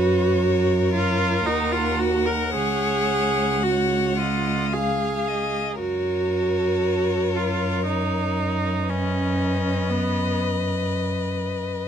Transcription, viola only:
Already playing: F#4
0.94 F4
1.46 D#4
1.72 F4
2.00 F#4
2.26 A#4
2.54 G#4
3.63 F#4
4.18 F4
4.73 G#4
5.80 F#4
7.36 F4
7.87 D#4
8.89 C#4
9.90 B3

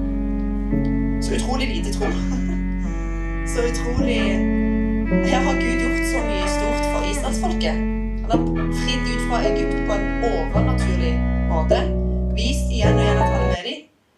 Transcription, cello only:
0.00 G#3
0.70 A3
1.79 F#3
2.86 E3
3.97 A3
5.10 E4
6.18 D4
7.25 A3
8.68 B3
9.41 C#4
10.55 B3
12.84 G#4
13.20 F#4

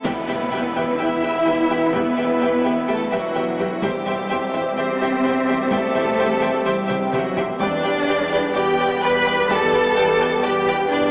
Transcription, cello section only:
0.04 B3
0.98 E4
1.93 B3
2.88 A3
3.11 F#3
3.82 G3
4.77 C4
5.72 A3
6.66 G3
7.14 F#3
7.60 D4
8.55 G4
9.02 B4
9.49 A4
10.43 G4
10.91 D4

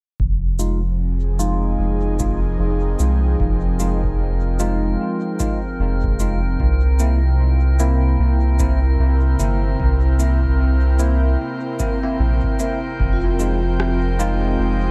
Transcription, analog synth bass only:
0.20 F1
1.79 F1
2.60 F1
3.00 C2
3.40 F1
5.80 F1
6.60 C2
8.20 C2
8.99 C2
9.40 G1
9.80 C2
12.20 A#1
13.00 F1
14.60 F1

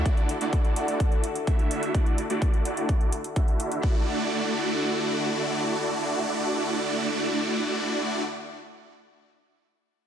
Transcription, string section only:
Already playing: D3 D4 E4 F#4 A4
3.83 D3 D4 E4 F#4 A4

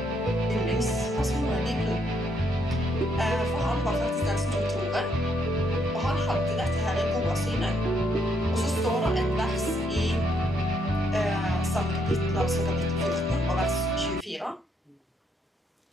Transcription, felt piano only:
Already playing: C5
0.26 B4
0.56 A4
2.94 A4
3.01 G4
3.31 B4
3.92 D5
4.53 D5
5.45 A4
5.75 B4
6.33 D5
6.94 D5
7.85 F#4
8.15 G4
8.77 A4
9.07 F#4
9.67 E4
12.11 G4
12.39 B4
13.01 D5
13.61 E5

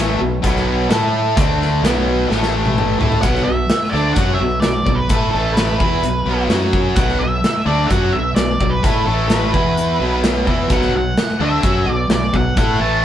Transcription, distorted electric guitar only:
Already playing: A2 E3 A3
0.18 B2 F#3
0.42 B2 F#3 B3
0.89 A3 E4 A4
1.36 D3 A3 D4
1.83 B2 F#3 B3
2.30 A2 E3 A3
2.99 A3 E4 A4
3.21 B2 F#3 B3
3.45 B2 F#3
3.93 D3 A3 D4
4.16 F#3 C#4 F#4
4.39 B2 F#3
4.62 B2 F#3
4.85 B2 F#3
5.09 A3 E4 A4
5.33 A2 E3 A3
5.78 E3 B3 E4
6.01 B2 F#3
6.26 B2 F#3 B3
6.48 F#3 C#4 F#4
6.97 B2 F#3 B3
7.20 B2 F#3
7.66 D3 A3 D4
7.90 F#3 C#4 F#4
8.14 B2 F#3
8.36 B2 F#3
8.61 B2 F#3
8.83 A3 E4 A4
9.06 A2 E3 A3
9.53 E3 B3 E4
10.00 B2 F#3 B3
10.46 E3 B3 E4
10.70 B2 F#3 B3
10.94 B2 F#3
11.40 D3 A3 D4
11.63 F#3 C#4 F#4
11.87 B2 F#3
12.10 B2 F#3
12.33 B2 F#3
12.57 A3 E4 A4
12.81 A2 E3 A3

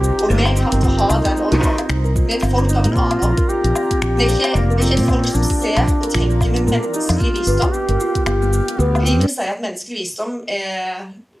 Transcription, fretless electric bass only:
0.30 G1
0.72 G1
1.10 C2
1.52 C2
1.89 C2
2.42 G1
2.84 A#2
3.22 A#1
3.64 A#1
4.02 A#1
4.55 F1
4.97 A#2
5.34 A#1
5.76 A#1
6.14 A#1
6.67 A#2
7.09 F2
7.46 G1
7.88 G1
8.26 G1
8.79 D2
9.21 G2

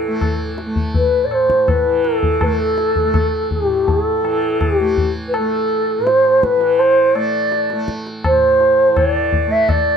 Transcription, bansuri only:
Already playing: A4
0.96 B4
1.25 D5
1.33 C5
1.69 B4
2.16 A4
2.43 A4
3.53 G4
3.90 A4
4.62 G4
5.28 B4
5.35 A4
6.07 C5
6.43 B4
6.79 C5
7.15 D5
8.26 C5
8.98 D5
9.51 E5
9.69 D5

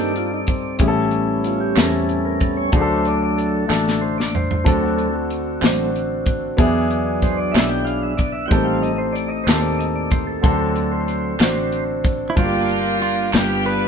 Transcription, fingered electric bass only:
Already playing: G2
0.80 A1
1.77 E2
2.73 D2
3.70 A1
4.66 D2
5.62 A1
6.58 E2
7.55 B1
8.51 A1
9.47 D#2
10.44 D2
11.40 A1
12.37 G1
13.34 G1

